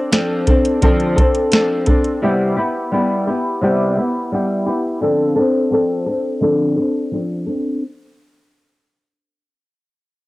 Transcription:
Already playing: C4 D4 A4
0.12 F3 C4 D4 A4, snare, closed hi-hat
0.47 C4 D4 A4, kick, closed hi-hat
0.65 closed hi-hat
0.82 D3 F3 C4 D4 A4, kick, closed hi-hat
1.00 closed hi-hat
1.16 C4 D4 A4, kick, closed hi-hat
1.35 closed hi-hat
1.52 F3 C4 D4 A4, snare, closed hi-hat
1.86 C4 D4 A4, kick, closed hi-hat
2.04 closed hi-hat
2.22 C3 G3 B3 E4 G4
2.56 B3 E4 G4
2.92 G3 B3 E4 G4
3.27 B3 E4 G4
3.61 C3 G3 B3 E4 G4
3.97 B3 E4 G4
4.32 G3 B3 E4 G4
4.66 B3 E4 G4
5.01 D3 F3 C4 D4 A4
5.36 C4 D4 A4
5.70 F3 C4 D4 A4
6.06 C4 D4 A4
6.41 D3 F3 C4 D4 A4
6.76 C4 D4 A4
7.11 F3 C4 D4 A4
7.46 C4 D4 A4

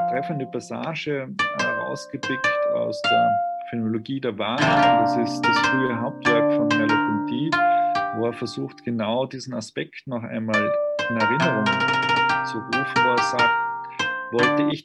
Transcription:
Already playing: F3 C5 D5 F5
1.39 D5
1.59 C5
2.23 C5
2.44 D5
3.04 F5
4.58 C3 D3 F3
4.62 G3 C5
4.67 A#3 C4
4.73 D4 F4
4.79 G4 A#4
5.43 A#4
5.56 D5
5.63 C5
6.25 D3 D5
6.70 C5
6.89 A#4
7.52 F4
7.95 G4
10.54 D5
10.99 C5
11.20 A#4
11.40 C3 C5
11.66 A#4
11.72 A#4
11.80 A#4
11.88 A#4
11.93 A#4
12.02 A#4
12.09 A#4
12.16 A#4
12.29 G4
12.73 G4
12.96 A#4
13.17 G4
13.39 A#4
13.99 C5
14.39 D3
14.43 D5

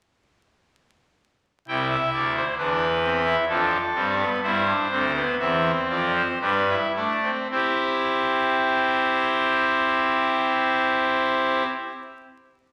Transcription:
1.68 C2 C3 E4 G5
1.90 E5
2.13 D2 D3 D5
2.35 C5
2.57 E2 E3 D4 B4
3.03 C4
3.25 E4
3.49 F2 F3 D4 A4
3.94 G2 G3 C4
4.20 B3
4.43 G2 G3 E4 C5
4.67 D4
4.91 D2 D3 C4
5.15 B3
5.39 E2 E3 C4 E5
5.89 F2 F3 D5
6.15 C5
6.41 G2 G3 D4 B4
6.68 E4
6.95 A3 D4 D5
7.23 C4
7.51 C4 E4 G4 C5

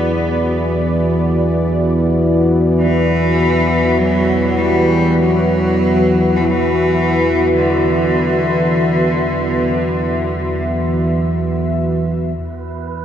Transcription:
Already playing: E2 E3 B3 F#4 B4 D5
2.79 E3
3.98 F#3
4.58 G3
5.17 F#3
5.63 E5
6.36 E3
6.45 F#3
6.50 E3
7.55 D3
12.37 E2 E3 E4 B4, taiko

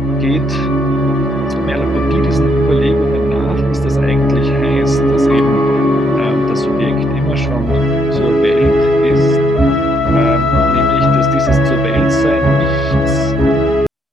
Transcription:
0.05 C#2 C#3 E3 E4 F#4 D5
0.52 C#4 D6
1.01 C#3
1.48 C#3
1.95 C#4 G#4 D6
2.44 C#3
2.91 C#3
3.39 C#3 A4
3.86 C#2 C#3 E3 E4 G#4 D5
4.34 C#4
4.82 C#3
5.30 C#3 C#6
5.77 C#4 F#4
6.25 C#3
6.72 C#3
7.20 C#3
7.67 C#2 C#3 E3 E4 G#4 E5
8.14 C#2 C#3 E3 C#4 E4 E5
8.62 C#2 C#3 E3 E4 E5
9.09 C#2 C#3 E3 E4 E5
9.57 C#2 C#3 E3 C#4 E4 E5
10.05 C#2 C#3 E3 E4 E5
10.52 C#2 C#3 E3 E4 E5
10.99 C#2 C#3 E3 E4 E5
11.47 C#2 C#3 E3 E4 C#5 E5
11.95 C#2 C#3 E3 C#4 E4 E5
12.43 C#2 C#3 E3 E4 E5
12.90 C#2 C#3 E3 E4 E5
13.38 C#2 C#3 E3 C#4 E4 G#4 E5

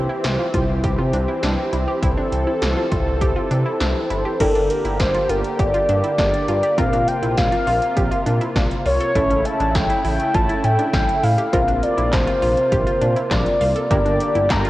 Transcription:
Already playing: E3 C4 E4 G4 C5
0.10 E4
0.24 C2, snare, closed hi-hat
0.39 F4
0.54 C2 F4, kick, closed hi-hat
0.69 C2
0.84 C2 G4, kick, closed hi-hat
0.99 C3 F4
1.13 C2 D4, closed hi-hat
1.28 E4
1.43 C2 D4, snare, closed hi-hat
1.73 C2 E4, closed hi-hat
1.88 G4
2.02 C2 E4 A4, kick, closed hi-hat
2.17 D4
2.32 C2, closed hi-hat
2.47 E4
2.62 C2, snare, closed hi-hat
2.77 F4
2.92 C2 F4, kick, closed hi-hat
3.06 C2
3.21 C2 G4, kick, closed hi-hat
3.36 F4
3.51 C3 D4, closed hi-hat
3.66 E4
3.81 C2 D4, snare, closed hi-hat
4.10 G1 E4 C5, closed hi-hat
4.25 G4
4.40 G1 D3 A#3 D4 E4 G4 A4 A#4, kick, closed hi-hat, crash
4.55 G1 D4, closed hi-hat
4.70 A#4, closed hi-hat
4.85 G1 E4, closed hi-hat
5.00 G1 C5, kick, snare, closed hi-hat
5.14 F4, closed hi-hat
5.29 G1 F4 A#4, closed hi-hat
5.44 closed hi-hat
5.59 G1 G4 D5, kick, closed hi-hat
5.74 F4, closed hi-hat
5.89 G2 D4, closed hi-hat
6.04 E4, closed hi-hat
6.18 G1 D4 D5, kick, snare, closed hi-hat
6.34 closed hi-hat
6.48 G2 F4 D5, closed hi-hat
6.63 G4, closed hi-hat
6.78 A#1 C3 C4 F4 A#4 F5, kick, closed hi-hat
6.93 A#1 D4, closed hi-hat
7.08 G5, closed hi-hat
7.22 A#1 E4, closed hi-hat
7.37 A#1 F5, kick, snare, closed hi-hat
7.52 F4, closed hi-hat
7.67 A#1 F4, open hi-hat
7.82 closed hi-hat
7.97 A#1 G4, kick, closed hi-hat
8.11 F4, closed hi-hat
8.26 A#2 D4, closed hi-hat
8.41 E4, closed hi-hat
8.56 A#1 D4, kick, snare, closed hi-hat
8.71 closed hi-hat
8.86 C2 F4 C#5, open hi-hat
9.01 A4, closed hi-hat
9.15 A1 C#3 A3 C#4 E4 A4, kick, closed hi-hat
9.30 A1 C#4, closed hi-hat
9.45 A5, closed hi-hat
9.60 A1 D4, closed hi-hat
9.75 A1 G5, kick, snare, closed hi-hat
9.90 E4, closed hi-hat
10.05 A1 E4 G5, open hi-hat
10.20 closed hi-hat
10.34 A1 F4 A5, kick, closed hi-hat
10.49 E4, closed hi-hat
10.64 A2 C#4 G5, closed hi-hat
10.79 D4, closed hi-hat
10.93 A1 C#4, kick, snare, closed hi-hat
11.09 closed hi-hat
11.23 A2 E4 F5, open hi-hat
11.38 G4, closed hi-hat
11.53 A#1 C3 A#3 C4 F4 A#4, kick, closed hi-hat
11.68 A#1 D4, closed hi-hat
11.83 D5, closed hi-hat
11.97 A#1 E4, closed hi-hat
12.12 A#1 C5, kick, snare, clap, closed hi-hat
12.27 F4, closed hi-hat
12.42 A#1 F4, open hi-hat
12.57 closed hi-hat
12.72 A#1 G4, kick, closed hi-hat
12.87 F4, closed hi-hat
13.02 A#2 D4, closed hi-hat
13.16 E4, closed hi-hat
13.31 A#1 D4 D5, kick, snare, clap, closed hi-hat
13.46 closed hi-hat
13.61 C2 F4, open hi-hat
13.76 A4, closed hi-hat
13.91 G1 D3 D4 E4 G4 A#4 D5, kick, closed hi-hat
14.06 G1 D4, closed hi-hat
14.20 closed hi-hat
14.35 G1 E4, closed hi-hat
14.50 G1 A#5, kick, snare, clap, closed hi-hat
14.65 F4, closed hi-hat

